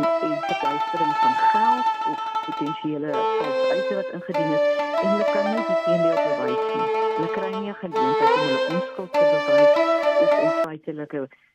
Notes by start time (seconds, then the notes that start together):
0.01 E4 E5
0.44 G5
0.49 G4 G5
0.61 A5
0.65 A4
0.70 A4
0.80 A4
0.87 A4
0.96 A4
1.04 A4
1.10 A4
1.15 A4
1.23 A4
1.32 A4
1.38 A4
1.45 A4
1.55 A4
1.65 A4
1.71 A4
1.77 A4
1.86 A4
1.94 A4
2.01 A4
2.13 A4
2.18 A4
2.26 A4
2.35 A4
2.43 A4
2.52 A4
2.57 A4
2.66 A4
3.07 C5
3.11 A3 A4
3.40 C4 C5
4.33 D4 D5
4.79 D4
4.93 E5
4.98 E4
5.21 D5
5.26 D4 D5
5.46 G5
5.53 E4 E5
6.13 D5
6.17 D4
6.42 A4
6.48 A3
6.58 A3
6.62 A3
6.69 A3
6.79 A3
6.87 A3
6.94 A3
7.02 A3
7.11 A3
7.16 A3
7.23 A3
7.29 A3
7.37 A3
7.43 A3
7.53 A3
7.93 A3 A4
8.22 C5
8.27 C4
8.66 C5 D5
8.70 C4
9.13 D4 D5
9.58 D4
9.73 E4 E5
10.01 D4 D5
10.29 D4 E5
10.48 E4